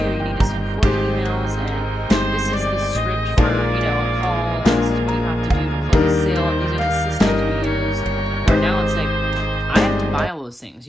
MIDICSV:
0, 0, Header, 1, 6, 480
1, 0, Start_track
1, 0, Tempo, 849858
1, 467, Time_signature, 6, 3, 24, 8
1, 5820, End_track
2, 0, Start_track
2, 0, Title_t, "Saxophone section"
2, 0, Program_c, 0, 65
2, 473, Note_on_c, 0, 63, 83
2, 473, Note_on_c, 0, 67, 95
2, 475, Note_on_c, 0, 60, 85
2, 694, Note_off_c, 0, 67, 0
2, 712, Note_on_c, 0, 70, 93
2, 946, Note_off_c, 0, 70, 0
2, 953, Note_on_c, 0, 70, 93
2, 1168, Note_off_c, 0, 63, 0
2, 1169, Note_off_c, 0, 60, 0
2, 1174, Note_off_c, 0, 70, 0
2, 1188, Note_on_c, 0, 72, 112
2, 1426, Note_on_c, 0, 74, 104
2, 1428, Note_off_c, 0, 72, 0
2, 1667, Note_off_c, 0, 74, 0
2, 1668, Note_on_c, 0, 75, 112
2, 1906, Note_on_c, 0, 74, 109
2, 1908, Note_off_c, 0, 75, 0
2, 1916, Note_on_c, 0, 65, 90
2, 1916, Note_on_c, 0, 68, 82
2, 2845, Note_off_c, 0, 74, 0
2, 2850, Note_off_c, 0, 65, 0
2, 2850, Note_off_c, 0, 68, 0
2, 3592, Note_on_c, 0, 72, 93
2, 3814, Note_off_c, 0, 72, 0
2, 3829, Note_on_c, 0, 77, 106
2, 4052, Note_off_c, 0, 77, 0
2, 4067, Note_on_c, 0, 75, 117
2, 4075, Note_on_c, 0, 70, 75
2, 4304, Note_on_c, 0, 73, 98
2, 4308, Note_off_c, 0, 75, 0
2, 4311, Note_off_c, 0, 70, 0
2, 4318, Note_on_c, 0, 70, 74
2, 4770, Note_off_c, 0, 70, 0
2, 4781, Note_on_c, 0, 72, 106
2, 4786, Note_off_c, 0, 73, 0
2, 4794, Note_on_c, 0, 63, 72
2, 4795, Note_on_c, 0, 67, 79
2, 5820, Note_off_c, 0, 63, 0
2, 5820, Note_off_c, 0, 67, 0
2, 5820, Note_off_c, 0, 72, 0
2, 5820, End_track
3, 0, Start_track
3, 0, Title_t, "Grand piano"
3, 0, Program_c, 1, 0
3, 0, Control_c, 1, 64, 127
3, 0, Note_on_c, 1, 51, 63
3, 0, Note_on_c, 1, 58, 86
3, 0, Note_on_c, 1, 60, 76
3, 0, Note_on_c, 1, 63, 86
3, 0, Note_on_c, 1, 67, 76
3, 0, Note_on_c, 1, 70, 70
3, 0, Note_on_c, 1, 72, 87
3, 0, Note_on_c, 1, 75, 79
3, 99, Note_off_c, 1, 75, 0
3, 113, Note_on_c, 1, 79, 66
3, 222, Note_off_c, 1, 79, 0
3, 231, Note_on_c, 1, 82, 70
3, 377, Note_off_c, 1, 58, 0
3, 378, Note_off_c, 1, 60, 0
3, 380, Note_off_c, 1, 63, 0
3, 380, Note_off_c, 1, 67, 0
3, 400, Note_off_c, 1, 72, 0
3, 452, Note_off_c, 1, 82, 0
3, 465, Note_on_c, 1, 56, 79
3, 468, Note_on_c, 1, 60, 77
3, 469, Note_on_c, 1, 63, 76
3, 470, Note_on_c, 1, 44, 62
3, 472, Note_on_c, 1, 67, 69
3, 473, Control_c, 1, 64, 0
3, 473, Note_on_c, 1, 72, 85
3, 474, Note_off_c, 1, 70, 0
3, 476, Note_off_c, 1, 51, 0
3, 575, Control_c, 1, 64, 127
3, 1099, Note_off_c, 1, 56, 0
3, 1100, Note_off_c, 1, 60, 0
3, 1101, Note_off_c, 1, 63, 0
3, 1102, Note_off_c, 1, 67, 0
3, 1103, Note_off_c, 1, 72, 0
3, 1167, Note_off_c, 1, 44, 0
3, 1179, Note_on_c, 1, 56, 70
3, 1183, Note_on_c, 1, 60, 71
3, 1186, Note_on_c, 1, 63, 63
3, 1190, Note_on_c, 1, 67, 66
3, 1191, Note_on_c, 1, 72, 81
3, 1816, Note_off_c, 1, 56, 0
3, 1818, Note_off_c, 1, 60, 0
3, 1819, Note_off_c, 1, 63, 0
3, 1821, Note_off_c, 1, 67, 0
3, 1822, Note_off_c, 1, 72, 0
3, 1902, Note_on_c, 1, 56, 81
3, 1903, Note_on_c, 1, 58, 66
3, 1905, Note_on_c, 1, 46, 58
3, 1906, Note_on_c, 1, 63, 74
3, 1909, Note_on_c, 1, 65, 65
3, 1911, Note_on_c, 1, 69, 76
3, 1914, Control_c, 1, 64, 0
3, 1947, Note_off_c, 1, 69, 0
3, 1949, Note_on_c, 1, 70, 88
3, 2026, Control_c, 1, 64, 127
3, 2537, Note_off_c, 1, 56, 0
3, 2538, Note_off_c, 1, 58, 0
3, 2539, Note_off_c, 1, 63, 0
3, 2541, Note_off_c, 1, 65, 0
3, 2561, Note_off_c, 1, 70, 0
3, 2605, Note_off_c, 1, 46, 0
3, 2622, Note_on_c, 1, 56, 81
3, 2624, Note_on_c, 1, 58, 77
3, 2628, Note_on_c, 1, 46, 81
3, 2628, Note_on_c, 1, 62, 79
3, 2630, Note_on_c, 1, 65, 67
3, 2632, Note_on_c, 1, 70, 81
3, 2635, Control_c, 1, 64, 0
3, 2731, Control_c, 1, 64, 127
3, 2869, Note_on_c, 1, 82, 75
3, 3092, Note_off_c, 1, 82, 0
3, 3108, Note_on_c, 1, 77, 63
3, 3258, Note_off_c, 1, 56, 0
3, 3259, Note_off_c, 1, 58, 0
3, 3261, Note_off_c, 1, 62, 0
3, 3261, Note_off_c, 1, 65, 0
3, 3263, Note_off_c, 1, 70, 0
3, 3326, Note_off_c, 1, 46, 0
3, 3332, Note_off_c, 1, 77, 0
3, 3345, Note_on_c, 1, 55, 94
3, 3348, Note_on_c, 1, 58, 85
3, 3350, Note_on_c, 1, 51, 68
3, 3351, Note_on_c, 1, 62, 89
3, 3353, Note_on_c, 1, 63, 93
3, 3356, Control_c, 1, 64, 0
3, 3357, Note_on_c, 1, 70, 103
3, 3449, Control_c, 1, 64, 127
3, 3979, Note_off_c, 1, 55, 0
3, 3980, Note_off_c, 1, 58, 0
3, 3982, Note_off_c, 1, 62, 0
3, 3983, Note_off_c, 1, 63, 0
3, 3985, Note_off_c, 1, 70, 0
3, 4047, Note_off_c, 1, 51, 0
3, 4064, Note_on_c, 1, 55, 72
3, 4066, Note_on_c, 1, 58, 63
3, 4068, Note_on_c, 1, 61, 64
3, 4069, Note_on_c, 1, 43, 67
3, 4072, Note_on_c, 1, 63, 66
3, 4075, Note_on_c, 1, 69, 60
3, 4077, Control_c, 1, 64, 0
3, 4108, Note_off_c, 1, 69, 0
3, 4111, Note_on_c, 1, 70, 72
3, 4184, Control_c, 1, 64, 127
3, 4698, Note_off_c, 1, 55, 0
3, 4699, Note_off_c, 1, 58, 0
3, 4700, Note_off_c, 1, 61, 0
3, 4702, Note_off_c, 1, 63, 0
3, 4721, Note_off_c, 1, 70, 0
3, 4766, Note_off_c, 1, 43, 0
3, 4785, Note_on_c, 1, 56, 78
3, 4788, Note_on_c, 1, 60, 67
3, 4790, Note_on_c, 1, 63, 74
3, 4792, Note_on_c, 1, 44, 57
3, 4793, Note_on_c, 1, 67, 72
3, 4797, Control_c, 1, 64, 0
3, 4797, Note_on_c, 1, 71, 77
3, 4829, Note_off_c, 1, 71, 0
3, 4832, Note_on_c, 1, 72, 82
3, 4895, Control_c, 1, 64, 127
3, 5418, Note_off_c, 1, 56, 0
3, 5420, Note_off_c, 1, 60, 0
3, 5421, Note_off_c, 1, 63, 0
3, 5422, Note_off_c, 1, 67, 0
3, 5442, Note_off_c, 1, 72, 0
3, 5487, Note_off_c, 1, 44, 0
3, 5501, Note_on_c, 1, 56, 91
3, 5505, Note_on_c, 1, 60, 70
3, 5505, Note_on_c, 1, 63, 80
3, 5508, Note_on_c, 1, 67, 70
3, 5510, Note_on_c, 1, 74, 84
3, 5747, Note_on_c, 1, 75, 77
3, 5820, Note_off_c, 1, 56, 0
3, 5820, Note_off_c, 1, 60, 0
3, 5820, Note_off_c, 1, 63, 0
3, 5820, Note_off_c, 1, 67, 0
3, 5820, Note_off_c, 1, 74, 0
3, 5820, Note_off_c, 1, 75, 0
3, 5820, End_track
4, 0, Start_track
4, 0, Title_t, "Tonewheel organ"
4, 0, Program_c, 2, 16
4, 0, Note_on_c, 2, 51, 61
4, 0, Note_on_c, 2, 55, 60
4, 0, Note_on_c, 2, 58, 58
4, 0, Note_on_c, 2, 60, 58
4, 0, Note_on_c, 2, 67, 70
4, 447, Note_off_c, 2, 55, 0
4, 447, Note_off_c, 2, 58, 0
4, 447, Note_off_c, 2, 60, 0
4, 448, Note_off_c, 2, 51, 0
4, 464, Note_off_c, 2, 67, 0
4, 469, Note_on_c, 2, 60, 64
4, 470, Note_on_c, 2, 51, 63
4, 471, Note_on_c, 2, 67, 74
4, 474, Note_on_c, 2, 56, 61
4, 1887, Note_off_c, 2, 60, 0
4, 1888, Note_off_c, 2, 51, 0
4, 1888, Note_off_c, 2, 67, 0
4, 1890, Note_off_c, 2, 56, 0
4, 1907, Note_on_c, 2, 53, 66
4, 1909, Note_on_c, 2, 58, 53
4, 1909, Note_on_c, 2, 63, 59
4, 1909, Note_on_c, 2, 68, 73
4, 1910, Note_on_c, 2, 56, 53
4, 2617, Note_off_c, 2, 56, 0
4, 2618, Note_off_c, 2, 53, 0
4, 2620, Note_off_c, 2, 58, 0
4, 2621, Note_off_c, 2, 68, 0
4, 2624, Note_on_c, 2, 56, 71
4, 2625, Note_on_c, 2, 53, 84
4, 2625, Note_on_c, 2, 62, 67
4, 2626, Note_on_c, 2, 58, 74
4, 2628, Note_on_c, 2, 68, 87
4, 2629, Note_off_c, 2, 63, 0
4, 3346, Note_off_c, 2, 56, 0
4, 3347, Note_off_c, 2, 53, 0
4, 3347, Note_off_c, 2, 58, 0
4, 3347, Note_off_c, 2, 62, 0
4, 3348, Note_off_c, 2, 68, 0
4, 3352, Note_on_c, 2, 67, 84
4, 3353, Note_on_c, 2, 51, 80
4, 3353, Note_on_c, 2, 55, 67
4, 3353, Note_on_c, 2, 74, 66
4, 3354, Note_on_c, 2, 58, 75
4, 4062, Note_off_c, 2, 55, 0
4, 4063, Note_off_c, 2, 51, 0
4, 4063, Note_off_c, 2, 58, 0
4, 4063, Note_off_c, 2, 67, 0
4, 4067, Note_on_c, 2, 61, 54
4, 4068, Note_on_c, 2, 55, 62
4, 4070, Note_on_c, 2, 51, 60
4, 4070, Note_on_c, 2, 58, 55
4, 4070, Note_on_c, 2, 67, 65
4, 4071, Note_off_c, 2, 74, 0
4, 4788, Note_off_c, 2, 51, 0
4, 4788, Note_off_c, 2, 55, 0
4, 4788, Note_off_c, 2, 61, 0
4, 4789, Note_off_c, 2, 58, 0
4, 4789, Note_off_c, 2, 67, 0
4, 4790, Note_on_c, 2, 63, 65
4, 4792, Note_on_c, 2, 60, 59
4, 4794, Note_on_c, 2, 51, 66
4, 4794, Note_on_c, 2, 56, 55
4, 5820, Note_off_c, 2, 51, 0
4, 5820, Note_off_c, 2, 56, 0
4, 5820, Note_off_c, 2, 60, 0
4, 5820, Note_off_c, 2, 63, 0
4, 5820, End_track
5, 0, Start_track
5, 0, Title_t, "Fingered electric bass"
5, 0, Program_c, 3, 33
5, 0, Note_on_c, 3, 31, 101
5, 204, Note_off_c, 3, 31, 0
5, 227, Note_on_c, 3, 31, 91
5, 448, Note_off_c, 3, 31, 0
5, 467, Note_on_c, 3, 32, 93
5, 1165, Note_off_c, 3, 32, 0
5, 1187, Note_on_c, 3, 31, 93
5, 1645, Note_off_c, 3, 31, 0
5, 1664, Note_on_c, 3, 33, 85
5, 1887, Note_off_c, 3, 33, 0
5, 1908, Note_on_c, 3, 34, 98
5, 2606, Note_off_c, 3, 34, 0
5, 2628, Note_on_c, 3, 34, 102
5, 3086, Note_off_c, 3, 34, 0
5, 3110, Note_on_c, 3, 38, 83
5, 3330, Note_off_c, 3, 38, 0
5, 3348, Note_on_c, 3, 39, 98
5, 4046, Note_off_c, 3, 39, 0
5, 4067, Note_on_c, 3, 31, 101
5, 4525, Note_off_c, 3, 31, 0
5, 4550, Note_on_c, 3, 31, 92
5, 4770, Note_off_c, 3, 31, 0
5, 4788, Note_on_c, 3, 32, 99
5, 5485, Note_off_c, 3, 32, 0
5, 5509, Note_on_c, 3, 31, 105
5, 5820, Note_off_c, 3, 31, 0
5, 5820, End_track
6, 0, Start_track
6, 0, Title_t, "Drums"
6, 228, Note_on_c, 9, 36, 90
6, 228, Note_on_c, 9, 53, 43
6, 284, Note_off_c, 9, 36, 0
6, 285, Note_off_c, 9, 53, 0
6, 467, Note_on_c, 9, 36, 115
6, 468, Note_on_c, 9, 53, 87
6, 524, Note_off_c, 9, 36, 0
6, 524, Note_off_c, 9, 53, 0
6, 708, Note_on_c, 9, 53, 39
6, 764, Note_off_c, 9, 53, 0
6, 946, Note_on_c, 9, 53, 38
6, 1002, Note_off_c, 9, 53, 0
6, 1187, Note_on_c, 9, 53, 78
6, 1191, Note_on_c, 9, 38, 114
6, 1243, Note_off_c, 9, 53, 0
6, 1248, Note_off_c, 9, 38, 0
6, 1429, Note_on_c, 9, 53, 39
6, 1486, Note_off_c, 9, 53, 0
6, 1667, Note_on_c, 9, 53, 42
6, 1723, Note_off_c, 9, 53, 0
6, 1907, Note_on_c, 9, 53, 85
6, 1908, Note_on_c, 9, 36, 123
6, 1964, Note_off_c, 9, 36, 0
6, 1964, Note_off_c, 9, 53, 0
6, 2150, Note_on_c, 9, 53, 41
6, 2207, Note_off_c, 9, 53, 0
6, 2389, Note_on_c, 9, 53, 42
6, 2445, Note_off_c, 9, 53, 0
6, 2629, Note_on_c, 9, 53, 72
6, 2633, Note_on_c, 9, 38, 122
6, 2685, Note_off_c, 9, 53, 0
6, 2690, Note_off_c, 9, 38, 0
6, 2872, Note_on_c, 9, 53, 44
6, 2928, Note_off_c, 9, 53, 0
6, 3108, Note_on_c, 9, 53, 46
6, 3109, Note_on_c, 9, 36, 89
6, 3165, Note_off_c, 9, 36, 0
6, 3165, Note_off_c, 9, 53, 0
6, 3349, Note_on_c, 9, 36, 123
6, 3349, Note_on_c, 9, 53, 78
6, 3405, Note_off_c, 9, 36, 0
6, 3405, Note_off_c, 9, 53, 0
6, 3590, Note_on_c, 9, 53, 44
6, 3647, Note_off_c, 9, 53, 0
6, 3829, Note_on_c, 9, 53, 35
6, 3842, Note_on_c, 9, 38, 36
6, 3885, Note_off_c, 9, 53, 0
6, 3898, Note_off_c, 9, 38, 0
6, 4067, Note_on_c, 9, 53, 70
6, 4071, Note_on_c, 9, 38, 112
6, 4123, Note_off_c, 9, 53, 0
6, 4128, Note_off_c, 9, 38, 0
6, 4313, Note_on_c, 9, 53, 41
6, 4370, Note_off_c, 9, 53, 0
6, 4550, Note_on_c, 9, 53, 44
6, 4607, Note_off_c, 9, 53, 0
6, 4788, Note_on_c, 9, 36, 119
6, 4788, Note_on_c, 9, 53, 80
6, 4844, Note_off_c, 9, 36, 0
6, 4844, Note_off_c, 9, 53, 0
6, 5030, Note_on_c, 9, 53, 40
6, 5086, Note_off_c, 9, 53, 0
6, 5267, Note_on_c, 9, 53, 37
6, 5280, Note_on_c, 9, 38, 38
6, 5323, Note_off_c, 9, 53, 0
6, 5336, Note_off_c, 9, 38, 0
6, 5509, Note_on_c, 9, 53, 70
6, 5514, Note_on_c, 9, 38, 117
6, 5566, Note_off_c, 9, 53, 0
6, 5570, Note_off_c, 9, 38, 0
6, 5751, Note_on_c, 9, 53, 46
6, 5807, Note_off_c, 9, 53, 0
6, 5820, End_track
0, 0, End_of_file